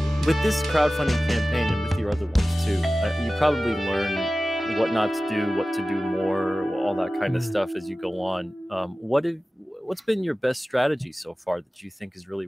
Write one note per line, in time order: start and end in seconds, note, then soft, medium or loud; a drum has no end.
0.00 1.02 D2 medium
0.00 2.31 D4 medium
0.00 2.30 D#4 medium
0.00 2.21 A4 medium
0.00 2.31 A4 medium
0.00 2.21 D5 medium
0.23 ride medium
0.30 0.66 A4 medium
0.64 ride medium
0.70 1.07 B4 medium
1.07 2.32 D#2 medium
1.07 snare soft
1.13 1.50 D5 medium
1.29 snare medium
1.54 1.93 A4 medium
1.69 mid tom medium
1.91 mid tom medium
2.12 floor tom medium
2.35 7.30 E2 medium
2.35 7.30 D4 medium
2.35 7.29 G4 medium
2.35 7.32 G4 medium
2.35 7.32 D5 medium
2.35 7.30 F#5 medium
2.35 kick loud
2.35 snare loud
2.35 open hi-hat medium
2.85 3.04 E5 medium
3.05 3.25 D5 medium
3.29 3.51 B4 medium
3.51 3.72 A#4 medium
3.72 3.94 A4 medium
3.94 4.14 G4 medium
4.16 4.58 E4 medium
4.60 9.17 E4 medium